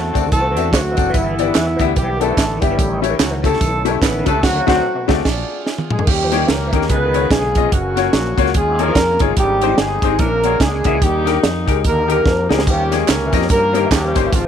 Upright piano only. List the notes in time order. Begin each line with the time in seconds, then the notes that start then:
Already playing: D3
0.13 C4 D4 F#4 A4 D5
0.56 C4 D4 F#4 A4 E5
0.96 C4 D4 F#4 A4 D5
1.14 G2
1.38 B3 D4 E4 G4 D5
1.79 B3 D4 E4 G4 E5
2.20 B3 D4 E4 G4 A4
2.61 B3 D4 E4 G4 E5
2.78 A2
3.02 A3 C#4 E4 G4 C#5
3.44 A3 C#4 E4 G4 A4
3.85 A3 C#4 E4 G4 C#5
4.26 A3 C#4 E4 G4 B4
4.67 A3 C4 D4 F#4 C5
5.08 A3 C4 D4 F#4 D5
6.07 D#3
6.31 A#3 C#4 D#4 G4 C#5
6.72 A#3 C#4 D#4 G4 A#4
6.90 C#3
7.13 B3 C#4 F4 G#4 C#5
7.56 B3 C#4 F4 G#4 D#5
7.96 A#3 C#4 F4 F#4 C#5
8.37 A#3 C#4 F4 F#4 C#5
8.55 D#3
8.79 A#3 D#4 F4 G#4 C#5
9.20 A#3 D#4 F4 G#4 C#5
9.38 G#2
9.62 G#3 C4 D#4 G4 C5
10.03 G#3 C4 D#4 G4 C5
10.20 A#2
10.44 A#3 D4 F#4 G#4 C#5
10.85 A#3 D4 F#4 G#4 E5
11.02 D#3
11.25 D#4 G4 A#4
11.66 D#4 G4 A#4
12.08 D#4 G4 A#4
12.49 D#4 G4 A#4
12.67 D#3
12.91 A#3 C#4 D#4 G4 C#5
13.32 A#3 C#4 D#4 G4 D#5
13.73 A#3 C#4 D#4 G4 A#4
14.15 A#3 C#4 D#4 G4 C5
14.31 G#2